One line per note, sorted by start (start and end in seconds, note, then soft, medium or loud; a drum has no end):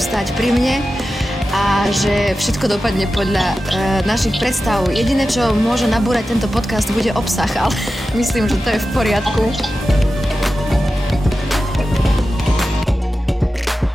0.00 0.12 A#2 loud
0.00 0.13 F3 loud
0.00 0.13 A#3 loud
0.00 0.54 A#3 medium
0.00 0.33 C4 medium
0.00 0.54 F4 medium
0.00 0.55 C5 medium
0.00 0.36 F5 loud
0.13 0.44 G1 medium
0.13 0.34 A#2 medium
0.13 0.34 F3 loud
0.13 0.35 A#3 medium
0.13 snare loud
0.13 open hi-hat medium
0.35 0.55 A#2 medium
0.35 0.56 F3 medium
0.35 0.56 A#3 loud
0.35 0.49 D4 medium
0.35 0.49 G5 loud
0.47 0.55 G5 medium
0.47 snare soft
0.51 1.40 C4 medium
0.51 0.57 D#4 medium
0.55 0.72 F1 loud
0.55 0.98 F2 medium
0.55 0.99 C3 loud
0.55 1.41 F3 medium
0.55 0.99 F3 loud
0.55 2.26 F4 medium
0.55 0.97 F4 medium
0.55 0.96 G#5 loud
0.55 kick loud
0.55 open hi-hat medium
0.78 0.93 F1 medium
0.99 1.15 F1 medium
0.99 1.19 F2 medium
0.99 1.20 C3 medium
0.99 1.20 F3 medium
0.99 1.18 C4 medium
0.99 1.22 G5 loud
0.99 snare loud
0.99 open hi-hat medium
1.19 1.36 G#1 medium
1.19 1.41 F2 medium
1.19 1.41 C3 medium
1.19 1.41 F3 medium
1.19 1.40 C4 medium
1.19 1.43 F5 loud
1.19 kick medium
1.41 1.72 G1 loud
1.41 1.83 G2 loud
1.41 1.84 D3 loud
1.41 2.25 G3 medium
1.41 1.84 G3 loud
1.41 2.02 D4 medium
1.41 2.24 D4 medium
1.41 2.02 G5 loud
1.41 kick medium
1.41 open hi-hat medium
1.84 2.15 D2 medium
1.84 2.05 G2 medium
1.84 2.06 D3 medium
1.84 2.06 G3 loud
1.84 snare medium
1.96 high tom medium
2.06 2.25 G2 medium
2.06 2.26 D3 medium
2.06 2.27 G3 medium
2.06 mid tom loud
2.17 floor tom medium
2.26 2.63 G1 loud
2.26 2.46 G2 medium
2.26 2.47 D3 loud
2.26 5.46 G3 medium
2.26 2.48 G3 medium
2.26 5.46 D4 medium
2.26 7.17 G4 medium
2.26 kick loud
2.26 open hi-hat medium
2.48 2.68 G2 medium
2.48 2.68 D3 medium
2.48 kick medium
2.48 open hi-hat medium
2.70 2.88 G1 medium
2.70 2.90 G2 medium
2.70 2.91 D3 medium
2.70 2.92 G3 medium
2.70 snare loud
2.70 open hi-hat medium
2.91 3.10 G1 medium
2.91 3.11 G2 medium
2.91 3.12 D3 medium
2.91 open hi-hat medium
2.96 3.15 F5 medium
3.13 3.31 G1 loud
3.13 3.33 G2 medium
3.13 3.33 D3 medium
3.13 3.36 C5 medium
3.13 kick loud
3.13 open hi-hat medium
3.35 3.53 G1 medium
3.35 3.55 G2 medium
3.35 3.56 D3 medium
3.35 3.56 G3 loud
3.35 3.57 F5 medium
3.35 kick medium
3.35 open hi-hat medium
3.57 3.74 G1 medium
3.57 3.77 G2 medium
3.57 3.77 D3 medium
3.57 3.78 C5 medium
3.57 snare loud
3.57 open hi-hat medium
3.78 3.96 C2 medium
3.78 3.98 G2 medium
3.78 3.98 D3 medium
3.78 4.00 F5 loud
3.78 open hi-hat medium
4.00 4.35 G1 loud
4.00 4.20 G2 loud
4.00 4.21 D3 medium
4.00 4.21 G3 loud
4.00 4.22 C5 medium
4.00 kick loud
4.00 open hi-hat medium
4.21 4.41 G2 medium
4.21 4.41 D3 medium
4.21 4.44 F5 loud
4.21 kick medium
4.21 open hi-hat medium
4.43 4.60 G1 medium
4.43 4.63 G2 medium
4.43 4.63 D3 loud
4.43 4.64 G3 loud
4.43 4.65 C5 medium
4.43 snare loud
4.43 open hi-hat medium
4.64 4.82 G1 medium
4.64 4.84 G2 medium
4.64 4.84 D3 medium
4.64 5.90 D5 medium
4.64 open hi-hat medium
4.86 5.04 G1 loud
4.86 5.05 G2 medium
4.86 5.05 D3 medium
4.86 kick loud
4.86 open hi-hat medium
5.06 5.25 G1 medium
5.06 5.27 G2 medium
5.06 5.28 D3 medium
5.06 5.28 G3 loud
5.06 kick medium
5.06 open hi-hat medium
5.29 5.46 D2 medium
5.29 5.48 G2 medium
5.29 5.48 D3 medium
5.29 snare loud
5.29 open hi-hat medium
5.49 5.68 C2 medium
5.49 5.70 C3 medium
5.49 5.70 G3 medium
5.49 9.12 C4 medium
5.49 5.71 C4 medium
5.49 9.12 D5 medium
5.49 kick loud
5.49 open hi-hat medium
5.71 6.07 C2 medium
5.71 5.91 C3 medium
5.71 5.91 G3 medium
5.71 5.92 C4 loud
5.71 open hi-hat medium
5.92 6.11 C3 medium
5.92 6.12 G3 medium
5.92 kick medium
5.92 open hi-hat medium
6.12 6.32 C2 medium
6.12 6.33 C3 medium
6.12 6.34 G3 medium
6.12 6.35 C4 loud
6.12 snare loud
6.12 open hi-hat medium
6.34 6.53 C2 medium
6.34 6.55 C3 medium
6.34 6.55 G3 medium
6.34 open hi-hat medium
6.56 6.75 C2 medium
6.56 6.77 C3 medium
6.56 6.77 G3 medium
6.56 kick loud
6.56 open hi-hat medium
6.78 6.97 C2 medium
6.78 6.99 C3 medium
6.78 6.99 G3 medium
6.78 7.00 C4 loud
6.78 kick medium
6.78 open hi-hat medium
7.00 7.18 C2 medium
7.00 7.20 C3 medium
7.00 7.20 G3 medium
7.00 snare loud
7.00 open hi-hat medium
7.20 7.39 F2 medium
7.20 7.41 C3 medium
7.20 7.41 G3 medium
7.20 9.13 F4 medium
7.20 open hi-hat medium
7.43 7.79 C2 medium
7.43 7.63 C3 medium
7.43 7.64 G3 medium
7.43 7.64 C4 loud
7.43 kick loud
7.43 open hi-hat medium
7.64 7.84 C3 medium
7.64 7.85 G3 medium
7.64 kick medium
7.64 open hi-hat medium
7.86 8.05 C2 medium
7.86 8.07 C3 medium
7.86 8.07 G3 loud
7.86 8.07 C4 loud
7.86 snare loud
8.08 8.26 C2 medium
8.08 8.28 C3 medium
8.08 8.28 G3 medium
8.08 8.31 F5 loud
8.08 kick medium
8.08 open hi-hat medium
8.30 8.47 C2 loud
8.30 8.49 C3 medium
8.30 8.50 G3 medium
8.30 8.51 C5 loud
8.30 kick loud
8.30 open hi-hat medium
8.51 8.69 C2 medium
8.51 8.71 C3 medium
8.51 8.72 G3 loud
8.51 8.73 C4 loud
8.51 8.74 F5 loud
8.51 kick medium
8.51 open hi-hat medium
8.72 8.91 C2 medium
8.72 8.92 C3 medium
8.72 8.92 G3 medium
8.72 8.95 C5 medium
8.72 snare loud
8.72 open hi-hat medium
8.94 9.12 F2 medium
8.94 9.14 C3 medium
8.94 9.14 G3 medium
8.94 open hi-hat medium
8.98 9.17 F5 medium
9.14 9.51 G1 medium
9.14 9.36 G2 loud
9.14 9.36 D3 medium
9.14 12.35 G3 medium
9.14 9.36 G3 loud
9.14 12.35 D4 medium
9.14 12.36 G4 medium
9.14 kick loud
9.14 crash medium
9.18 9.38 C5 medium
9.38 9.58 G2 medium
9.38 9.58 D3 medium
9.38 9.60 F5 loud
9.38 kick medium
9.38 open hi-hat medium
9.59 9.77 G1 medium
9.59 9.79 G2 medium
9.59 9.79 D3 medium
9.59 9.80 G3 loud
9.59 9.81 C5 medium
9.59 snare loud
9.59 open hi-hat medium
9.80 9.98 G1 medium
9.80 10.00 G2 medium
9.80 10.00 D3 medium
9.80 11.07 D5 loud
9.80 open hi-hat medium
10.02 10.20 G1 medium
10.02 10.22 G2 medium
10.02 10.22 D3 medium
10.02 kick loud
10.02 open hi-hat medium
10.23 10.41 G1 medium
10.23 10.43 G2 loud
10.23 10.44 D3 loud
10.23 10.45 G3 loud
10.23 kick medium
10.23 open hi-hat medium
10.44 10.62 G1 medium
10.44 10.64 G2 medium
10.44 10.65 D3 medium
10.44 snare loud
10.66 10.84 C2 medium
10.66 10.86 G2 medium
10.66 10.86 D3 medium
10.66 open hi-hat medium
10.88 11.24 G1 loud
10.88 11.09 G2 loud
10.88 11.09 D3 medium
10.88 11.09 G3 loud
10.88 kick loud
10.88 open hi-hat medium
11.10 11.30 G2 medium
11.10 11.30 D3 medium
11.10 kick medium
11.10 open hi-hat medium
11.31 11.49 G1 medium
11.31 11.51 G2 loud
11.31 11.52 D3 medium
11.31 11.52 G3 loud
11.31 snare loud
11.31 open hi-hat medium
11.53 11.71 G1 loud
11.53 11.72 G2 medium
11.53 11.73 D3 medium
11.53 11.75 C6 loud
11.53 open hi-hat medium
11.75 11.93 G1 loud
11.75 11.94 G2 medium
11.75 11.95 D3 medium
11.75 11.96 A#5 loud
11.75 kick loud
11.75 open hi-hat medium
11.95 12.14 G1 medium
11.95 12.16 G2 medium
11.95 12.16 D3 loud
11.95 12.17 G3 loud
11.95 12.17 C6 loud
11.95 kick medium
11.95 open hi-hat medium
12.17 12.35 G1 medium
12.17 12.37 G2 medium
12.17 12.37 D3 medium
12.17 12.40 A#5 medium
12.17 snare loud
12.17 open hi-hat medium
12.38 12.57 G#1 medium
12.38 12.58 G#2 medium
12.38 12.58 D#3 medium
12.38 12.60 G#3 loud
12.38 12.84 G#3 medium
12.38 12.84 D#4 medium
12.38 12.84 A#4 medium
12.38 12.61 C6 loud
12.38 kick loud
12.38 crash loud
12.59 12.84 G#1 loud
12.59 12.80 G#2 loud
12.59 12.80 D#3 medium
12.59 12.81 G#3 loud
12.59 12.82 A#5 loud
12.81 12.84 G#2 medium